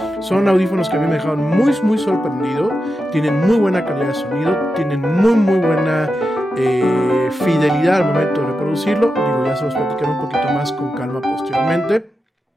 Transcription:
grand piano
0.00 E4 E5
0.16 A3
0.31 C#3 D5
0.46 C#4 C#5
0.62 E4
0.77 A3 E5
0.91 D3 A4 D5 F#5
1.07 A3 E5
1.23 D4
1.38 A3 D5
1.52 D3 C#5
1.67 D4 B4
1.83 A3
1.97 D4 A4
2.11 B3 D4 F#4
2.26 B3
2.40 D4 A4
2.55 B3
2.70 B3 D4 F#4 B4
2.85 D4
2.99 B3 D5
3.14 D4
3.28 B3 C#5
3.42 B3 B4
3.58 D4
3.73 B3 E5
3.86 B3 F#4 B4 D5
4.01 D4 C#5
4.16 B3
4.31 D4 B4
4.45 A#3 F#4 A#4 D5
4.61 C#4
4.74 F#4 C#5
4.90 C#4
5.03 A#3 B4
5.18 F#4 A#4
5.33 C#4
5.48 F#4 C#5
5.62 B3 F#4 B4 D5
5.77 B3 C#5
5.93 F#4
6.08 B3 B4
6.21 B3 A4
6.36 F#4 G4
6.51 B3
6.66 F#4
6.81 F#3 D4 F#4 A4
6.96 C4
7.10 D4 C5
7.25 C4
7.40 F#3 F#4 A4 D5
7.55 D4
7.69 C4 F#5
7.85 D4
8.00 G3 E5
8.15 B3 G4 B4 D5
8.30 D4
8.44 B3
8.58 G3
8.72 D4
8.87 B3 D5
9.02 D4
9.15 A3 F#4 A4 C5
9.32 C4
9.45 F#4 E5
9.62 C4
9.75 A3 A4 C5 F#5
9.90 F#4
10.04 C4 A5
10.19 F#4
10.34 B3 B4 D5 G5
10.48 D4 F#5
10.65 G4
10.78 D4
10.94 B3
11.09 G4
11.23 D4 G5
11.39 G4
11.53 C4 C5 E5 G5
11.67 E4 E5
11.84 G4

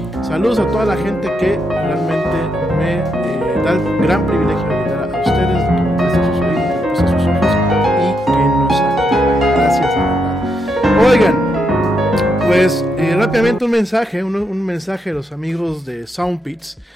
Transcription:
grand piano
Already playing: G#4 C#5
0.14 C2 C3
0.42 F4 C#5
0.56 C#2 C#3 C#4 A#4
0.83 C4 G#4
0.99 F3 C#4
1.11 C5
1.27 F#4 D#5
1.41 G#1 G#2 F4 C#5
1.70 D#5
1.77 F#5
1.83 F3 C#4 G#4 F5
2.11 F#4 D#5
2.25 G#1 G#2
2.54 C#5
2.62 A#4
2.69 D#1 D#2 C5
2.84 D#5
2.98 C#5
3.06 F5
3.13 F3 A#3 C4 F#4 D#5
3.41 A#4
3.48 C#5
3.55 G#1 G#2 D#4 C5
3.86 D#4 C5
3.99 C#1 C#2 C#4 A#4
4.28 C4 G#4
4.43 G#1
4.56 C5
4.70 F#4 D#5
4.85 F3 G#3 C#4 C#5
4.98 D#5
5.14 G#4 F5
5.26 C#1 C#2 A#4 F#5
5.55 G#4 F5
5.69 F1 F2
5.85 C#5
5.99 F#4 D#5
6.13 F1 F2 F4 C#5
6.42 F#4 D#5
6.56 F3 G#3 C#4 F5
6.70 C#5
6.83 D#4 C5
6.98 F1 F2 C#5
7.12 D#5
7.27 F5
7.35 C#5
7.42 G#1 G#2 D#5
7.56 F5
7.70 A#4 F#5
7.84 F#3 G#3 C4 C5 G#5
8.27 C#2 C#3 C#5 A#5
8.70 F3 G#3 C#4 C#5 G#5
8.97 A#4 F#5
9.11 C#2 C#3 B4 G#5
9.41 G#4 F5
9.56 F3 B3 C#4 F5
9.69 G#5
9.82 A#4 F#5
9.96 F#1 F#2
10.41 F#3 A#3 C#4
10.68 C#5
10.76 A#4
10.83 G1 G2 D#4 C5
11.13 C#4 A#4
11.28 E3 A#3 C#4
11.54 G#4 E5
11.68 G#1 G#2 F3 G#3 C#4 F#4 D#5
11.98 C#5
12.05 A#4
12.13 G#1 G#2 F#3 G#3 C4 C5
12.26 C#5
12.41 F#4 D#5
12.55 C#3 F4 C#5
12.98 D#3 F#4
13.42 F3 G#4

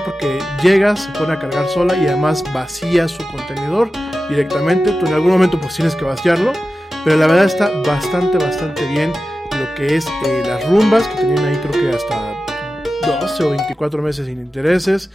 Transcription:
cuban tres
Already playing: A#4 D5
0.21 G#4 D5
0.40 D4
0.59 G#4
0.96 C#4
1.15 C#4 D#5
1.52 F#4 C#5
1.89 C#4 F#4
2.08 F#4
2.45 G#4
2.82 D5
3.20 G#4
3.38 D4
3.57 G#4
3.94 C#4
4.13 C#4 D#5
4.50 F#4 C#5
4.70 F#4
4.87 C#4
5.06 F#4 A#4
5.43 G#4
5.62 G#4
5.80 D5
6.17 G#4
6.36 D4
6.54 G#4
6.92 C#4
7.10 C#4 A#4
7.29 C#5
7.47 F#4
7.66 D#5
7.84 C#4 A#4
8.03 F#4 G#4
8.21 F#4
8.40 D4
8.58 G#4
8.76 F4 A#4
8.96 D5
9.14 G#4
9.51 D4
9.89 A#4
10.06 C#4 A#4
10.24 C#5
10.44 F#4
10.61 D#5
10.80 C#4 A#4
10.99 F#4 G#4
11.11 G#4
11.17 F#4
11.37 D4
11.54 G#4
11.73 F4 A#4
11.92 D5
12.11 G#4
12.48 D4
12.85 A#4
13.03 C#4 F5
13.21 D#5
13.41 F#4
13.58 F#5

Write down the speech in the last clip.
Porque llega, se pone a cargar sola y además vacía su contenedor directamente, tú en algún momento pues tienes que vaciarlo, pero la verdad está bastante, bastante bien lo que es eh, las rumbas que tenían ahí creo que hasta 12 o 24 meses sin intereses,